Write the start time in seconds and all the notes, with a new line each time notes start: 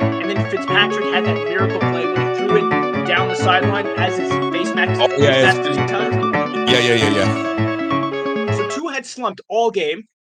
Already playing: E4
0.00 A2 C#4 C#5
0.12 C#5
0.24 E4 C#5
0.36 A2 E5
0.45 C#5
0.57 C#4 E5
0.68 C#3 F#4 C#6
0.79 A3 C#6
0.90 G#4 C#5
1.02 C#4 C#5
1.12 A3 C#5
1.24 A2 E5
1.36 C#5
1.46 E5
1.58 A2 C#4 A4 E5
1.70 C#5
1.81 B2 B3 F#4 D5
1.92 D5
2.04 D4 D5
2.16 B2 F#5
2.26 D5
2.38 B3 F#5
2.49 E3 F#4 D6
2.61 A3 D6
2.71 D3 D5
2.83 B3 D5
2.94 C#3 A3 G#4 D5
3.06 F#5
3.17 B2 A4 F#5
3.30 F#5
3.39 A2 C#4 F#5
3.52 D5
3.61 A2 C#4 G#4 C#5
3.75 A4
3.84 E4 G#4 C#5
3.97 A2 E5
4.05 F#4 C#5
4.19 C#4 E5
4.30 C#3 C#6
4.42 C#4 C#6
4.51 E4 C#5
4.64 A3 C#5
4.74 A3 F#4 C#5
4.87 A2 E5
4.99 C#5
5.11 E5
5.19 A2 C#4 E5
5.33 C#5
5.42 B2 B3 F#4 D5
5.55 D5
5.65 D4 D5
5.78 B2 F#5
5.88 F#4 D5
5.99 B3 F#5
6.11 A2
6.22 A3 D6
6.32 D3 D4 D5
6.45 B3 D5
6.54 A3 F#4 D5
6.68 D3 F#5
6.76 F#4 D5
6.90 F#5
6.98 D3 C#4 E4 F#5
7.13 D5
7.23 A2 C#4 C#5
7.36 C#5
7.45 E4 C#5
7.58 A2 E5
7.68 C#5
7.79 C#4 E5
7.91 C#3 C#6
8.03 C#4 C#6
8.12 G#4 C#5
8.25 C#4 C#5
8.35 A3 C#5
8.48 A2 E5
8.59 C#5
8.70 E5